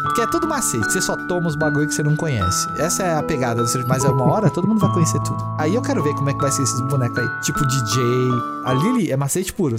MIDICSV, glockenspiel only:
0, 0, Header, 1, 2, 480
1, 0, Start_track
1, 0, Key_signature, 3, "major"
1, 0, Tempo, 778210
1, 31, Time_signature, 3, 2, 24, 8
1, 1472, Tempo, 798935
1, 3872, Tempo, 766284
1, 5511, End_track
2, 0, Start_track
2, 0, Title_t, "Glockenspiel"
2, 0, Program_c, 0, 9
2, 39, Note_on_c, 0, 86, 94
2, 488, Note_off_c, 0, 86, 0
2, 510, Note_on_c, 0, 90, 99
2, 985, Note_off_c, 0, 90, 0
2, 992, Note_on_c, 0, 90, 93
2, 1487, Note_off_c, 0, 90, 0
2, 1489, Note_on_c, 0, 88, 93
2, 2185, Note_off_c, 0, 88, 0
2, 2192, Note_on_c, 0, 88, 80
2, 2420, Note_off_c, 0, 88, 0
2, 2445, Note_on_c, 0, 83, 59
2, 2782, Note_off_c, 0, 83, 0
2, 2929, Note_on_c, 0, 85, 77
2, 3638, Note_off_c, 0, 85, 0
2, 3645, Note_on_c, 0, 85, 75
2, 3882, Note_on_c, 0, 88, 86
2, 3883, Note_off_c, 0, 85, 0
2, 4333, Note_off_c, 0, 88, 0
2, 4363, Note_on_c, 0, 90, 97
2, 4582, Note_off_c, 0, 90, 0
2, 4604, Note_on_c, 0, 88, 82
2, 4835, Note_on_c, 0, 86, 78
2, 4846, Note_off_c, 0, 88, 0
2, 5068, Note_off_c, 0, 86, 0
2, 5075, Note_on_c, 0, 86, 81
2, 5307, Note_on_c, 0, 85, 78
2, 5321, Note_off_c, 0, 86, 0
2, 5511, Note_off_c, 0, 85, 0
2, 5511, End_track
0, 0, End_of_file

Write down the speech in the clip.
Porque é tudo macete. Você só toma os bagulho que você não conhece. Essa é a pegada. Mas é uma hora, todo mundo vai conhecer tudo. Aí eu quero ver como é que vai ser esses bonecos aí. Tipo DJ. A Lily é macete puro.